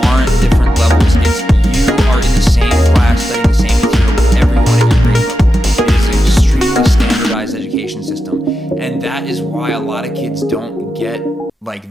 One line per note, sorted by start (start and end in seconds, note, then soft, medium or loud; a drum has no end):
0.00 0.12 A#1 medium
0.00 3.16 F#3 medium
0.00 0.49 C#4 medium
0.00 3.16 C#4 medium
0.00 0.49 D#4 medium
0.00 0.49 F4 medium
0.00 0.49 F#4 medium
0.00 0.49 A#4 medium
0.00 3.16 A#4 medium
0.00 7.33 A#4 medium
0.00 5.36 F5 medium
0.00 7.33 A#5 medium
0.00 kick loud
0.00 snare loud
0.00 closed hi-hat medium
0.17 closed hi-hat soft
0.27 0.70 D#1 medium
0.27 cross-stick medium
0.27 open hi-hat medium
0.42 closed hi-hat soft
0.42 low conga medium
0.51 0.64 C#4 medium
0.51 0.64 D#4 medium
0.51 0.64 F4 medium
0.51 0.64 F#4 medium
0.51 0.64 A#4 medium
0.51 kick loud
0.51 closed hi-hat medium
0.51 high conga medium
0.66 0.87 C#4 medium
0.66 0.87 D#4 medium
0.66 0.87 F4 medium
0.66 0.87 F#4 medium
0.66 0.87 A#4 medium
0.76 1.30 D#2 medium
0.76 open hi-hat loud
0.90 1.02 C#4 loud
0.90 1.02 D#4 medium
0.90 1.02 F4 medium
0.90 1.02 F#4 medium
0.90 1.02 A#4 loud
0.90 closed hi-hat soft
1.00 kick loud
1.00 snare loud
1.00 closed hi-hat medium
1.15 high conga medium
1.25 1.38 A#4 medium
1.25 open hi-hat medium
1.39 closed hi-hat soft
1.49 1.58 D#1 loud
1.49 kick loud
1.49 closed hi-hat medium
1.64 closed hi-hat soft
1.64 low conga medium
1.74 1.82 D#1 medium
1.74 open hi-hat medium
1.87 2.00 C#4 medium
1.87 2.00 D#4 medium
1.87 2.00 F4 medium
1.87 2.00 F#4 medium
1.87 1.94 G#4 medium
1.87 2.00 A#4 medium
1.87 closed hi-hat medium
1.87 high conga medium
1.98 2.07 A#1 medium
1.98 2.07 G#4 medium
1.98 kick loud
1.98 snare loud
1.98 closed hi-hat medium
2.12 closed hi-hat soft
2.22 2.65 D#1 medium
2.22 open hi-hat medium
2.36 closed hi-hat medium
2.36 low conga medium
2.47 kick loud
2.47 closed hi-hat medium
2.47 high conga medium
2.61 2.68 G#4 medium
2.71 3.14 D#2 medium
2.71 3.19 C#4 medium
2.71 3.19 D#4 medium
2.71 3.19 F4 medium
2.71 3.19 F#4 medium
2.71 2.80 G#4 medium
2.71 3.19 A#4 loud
2.71 open hi-hat loud
2.86 closed hi-hat soft
2.96 kick medium
2.96 snare loud
2.96 closed hi-hat medium
3.09 high conga medium
3.20 5.37 D4 medium
3.20 5.37 G#4 medium
3.20 7.31 A#4 medium
3.20 open hi-hat medium
3.34 3.69 A#4 medium
3.34 closed hi-hat soft
3.44 3.53 A#1 loud
3.44 kick loud
3.44 closed hi-hat medium
3.59 closed hi-hat soft
3.59 low conga medium
3.69 3.78 A#1 medium
3.69 open hi-hat loud
3.83 4.39 A#3 medium
3.83 4.40 D4 medium
3.83 4.40 F4 medium
3.83 4.40 G#4 medium
3.83 4.40 A#4 medium
3.83 closed hi-hat medium
3.83 high conga medium
3.93 4.02 F2 medium
3.93 kick medium
3.93 snare loud
3.93 closed hi-hat medium
4.08 closed hi-hat soft
4.18 4.60 A#1 medium
4.18 cross-stick medium
4.18 open hi-hat medium
4.32 closed hi-hat medium
4.32 low conga medium
4.42 4.54 A#3 medium
4.42 4.54 D4 medium
4.42 4.54 F4 medium
4.42 4.54 G#4 medium
4.42 4.54 A#4 medium
4.42 kick loud
4.42 closed hi-hat medium
4.42 high conga medium
4.56 4.77 A#3 medium
4.56 4.77 D4 medium
4.56 4.77 F4 medium
4.56 4.77 G#4 medium
4.56 4.77 A#4 medium
4.66 5.20 A#2 medium
4.66 open hi-hat loud
4.81 4.92 A#3 loud
4.81 4.92 D4 loud
4.81 4.92 F4 medium
4.81 4.93 G#4 medium
4.81 4.93 A#4 loud
4.81 closed hi-hat medium
4.91 kick medium
4.91 snare loud
4.91 closed hi-hat medium
5.05 high conga loud
5.15 5.28 A#4 medium
5.15 open hi-hat medium
5.30 closed hi-hat medium
5.39 5.48 G#1 loud
5.39 7.33 B3 medium
5.39 7.33 D#4 medium
5.39 7.33 F#4 medium
5.39 kick loud
5.39 closed hi-hat medium
5.54 closed hi-hat soft
5.54 low conga medium
5.64 5.73 G#1 loud
5.64 open hi-hat loud
5.78 5.90 B3 medium
5.78 5.90 D#4 medium
5.78 5.90 F#4 medium
5.78 5.85 G#4 medium
5.78 5.90 G#4 medium
5.78 5.90 A#4 medium
5.78 closed hi-hat medium
5.78 high conga medium
5.88 5.97 D#2 medium
5.88 5.98 G#4 medium
5.88 kick loud
5.88 snare loud
5.88 closed hi-hat medium
6.03 closed hi-hat soft
6.13 6.36 G#1 medium
6.13 open hi-hat medium
6.27 closed hi-hat medium
6.27 low conga medium
6.37 6.46 F#1 medium
6.37 kick loud
6.37 closed hi-hat medium
6.37 high conga medium
6.51 closed hi-hat soft
6.61 7.00 F#4 loud
6.61 open hi-hat loud
6.76 6.87 B3 medium
6.76 6.88 D#4 medium
6.76 6.88 F#4 medium
6.76 6.88 G#4 medium
6.76 6.88 A#4 loud
6.76 closed hi-hat medium
6.86 kick loud
6.86 snare medium
6.86 closed hi-hat medium
7.00 snare medium
7.00 closed hi-hat soft
7.00 high conga medium
7.10 snare medium
7.10 open hi-hat medium
7.25 snare medium
7.25 closed hi-hat medium
7.34 10.97 D#3 medium
7.34 10.97 F#3 medium
7.34 10.97 C#4 medium
7.34 11.50 A#4 medium
7.34 11.50 F5 medium
7.34 11.50 A#5 medium
7.34 crash medium
7.49 7.55 C#4 medium
7.59 7.67 C#4 medium
7.59 open hi-hat loud
7.73 8.30 C#4 medium
7.73 8.30 D#4 medium
7.73 8.30 F4 medium
7.73 8.30 F#4 medium
7.73 8.30 A#4 medium
7.83 7.88 F#4 medium
8.08 8.16 D#4 medium
8.08 open hi-hat medium
8.32 8.44 C#4 medium
8.32 8.37 C#4 medium
8.32 8.44 D#4 medium
8.32 8.44 F4 medium
8.32 8.45 F#4 medium
8.32 8.45 A#4 medium
8.46 8.68 C#4 medium
8.46 8.68 D#4 medium
8.46 8.68 F4 medium
8.46 8.68 F#4 medium
8.46 8.68 A#4 medium
8.46 8.52 D#5 medium
8.57 open hi-hat medium
8.71 8.83 C#4 loud
8.71 8.83 D#4 medium
8.71 8.83 F4 medium
8.71 8.83 F#4 medium
8.71 8.83 A#4 loud
8.71 8.77 C#5 medium
8.95 9.01 C#4 medium
9.05 9.14 C#4 medium
9.05 9.18 A#4 medium
9.05 open hi-hat medium
9.30 9.35 F#4 medium
9.54 9.63 D#4 medium
9.54 open hi-hat loud
9.68 9.80 C#4 medium
9.68 9.80 D#4 medium
9.68 9.80 F4 medium
9.68 9.80 F#4 medium
9.68 9.75 G#4 medium
9.68 9.80 A#4 medium
9.78 9.84 C#4 medium
9.78 9.88 G#4 medium
9.93 9.99 D#5 loud
10.03 open hi-hat medium
10.18 10.23 C#5 medium
10.42 10.48 C#4 medium
10.42 10.48 G#4 medium
10.52 10.99 C#4 medium
10.52 10.60 C#4 medium
10.52 10.99 D#4 medium
10.52 10.99 F4 medium
10.52 10.99 F#4 medium
10.52 10.61 G#4 medium
10.52 10.99 A#4 medium
10.52 open hi-hat loud
10.76 10.81 F#4 medium
11.01 11.50 D4 medium
11.01 11.09 F4 medium
11.01 11.50 G#4 medium
11.01 open hi-hat medium
11.15 11.49 A#4 medium
11.25 11.30 D4 medium
11.40 11.45 G#5 medium